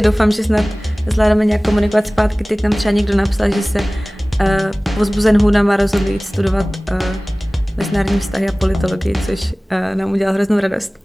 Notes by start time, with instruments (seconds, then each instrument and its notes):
0.04 analog synth bass D2, kick, closed hi-hat
0.17 analog synth bass D2, closed hi-hat
0.31 closed hi-hat
0.44 analog synth bass D2, closed hi-hat
0.58 analog synth bass D2, kick, snare, closed hi-hat
0.71 closed hi-hat
0.84 analog synth bass D2, closed hi-hat
0.98 analog synth bass D2, closed hi-hat
1.11 analog synth bass D2, kick, closed hi-hat
1.25 analog synth bass D2, closed hi-hat
1.51 analog synth bass D2, closed hi-hat
1.65 analog synth bass D2, kick, snare, closed hi-hat
1.78 analog synth bass D2, closed hi-hat
1.92 closed hi-hat
2.05 analog synth bass D1, closed hi-hat
2.18 analog synth bass C2, kick, closed hi-hat
2.32 analog synth bass C2, closed hi-hat
2.45 closed hi-hat
2.58 analog synth bass C2, closed hi-hat
2.72 analog synth bass C2, kick, snare, closed hi-hat
2.85 closed hi-hat
2.99 analog synth bass C2, closed hi-hat
3.12 analog synth bass C2, closed hi-hat
3.25 analog synth bass C2, kick, closed hi-hat
3.39 analog synth bass C2, closed hi-hat
3.52 snare, closed hi-hat
3.66 analog synth bass C2, closed hi-hat
3.79 analog synth bass C2, kick, snare, closed hi-hat
3.92 analog synth bass C2, closed hi-hat
4.06 closed hi-hat
4.19 analog synth bass C2, closed hi-hat
4.33 analog synth bass G1, kick, closed hi-hat
4.46 analog synth bass G1, closed hi-hat, high tom
4.59 closed hi-hat
4.73 analog synth bass G1, closed hi-hat
4.86 analog synth bass G1, kick, snare, closed hi-hat
5.00 closed hi-hat
5.13 analog synth bass G1, closed hi-hat
5.26 analog synth bass G1, closed hi-hat
5.40 analog synth bass G1, kick, closed hi-hat
5.53 analog synth bass G1, closed hi-hat
5.80 analog synth bass G1, closed hi-hat
5.93 analog synth bass G1, kick, snare, closed hi-hat
6.07 analog synth bass G1, closed hi-hat
6.20 closed hi-hat
6.33 analog synth bass G2, closed hi-hat
6.47 analog synth bass A1, kick, closed hi-hat
6.60 analog synth bass A1, closed hi-hat, high tom
6.74 closed hi-hat
6.87 analog synth bass A1, closed hi-hat
7.00 analog synth bass A1, kick, snare, closed hi-hat
7.14 closed hi-hat
7.27 analog synth bass A1, closed hi-hat
7.41 analog synth bass A1, closed hi-hat
7.54 analog synth bass A1, kick, closed hi-hat
7.67 analog synth bass A1, closed hi-hat
7.81 snare, high tom
7.94 analog synth bass A1, closed hi-hat
8.08 analog synth bass A1, kick, snare, closed hi-hat
8.21 analog synth bass A1, closed hi-hat
8.34 closed hi-hat
8.48 analog synth bass A1, closed hi-hat
8.61 analog synth bass D2, kick, closed hi-hat
8.75 analog synth bass D2, closed hi-hat, high tom
8.88 closed hi-hat
9.01 analog synth bass D2, closed hi-hat
9.15 analog synth bass D2, kick, snare, closed hi-hat
9.28 closed hi-hat
9.42 analog synth bass D2, closed hi-hat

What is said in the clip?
Doufám, že snad zvládneme nějak komunikovat zpátky. Teď nám třeba někdo napsal, že se uh, pozbuzen hůnama rozhodli jít studovat uh, mezinárodní vztahy a politologii, což uh, nám udělal hroznou radost.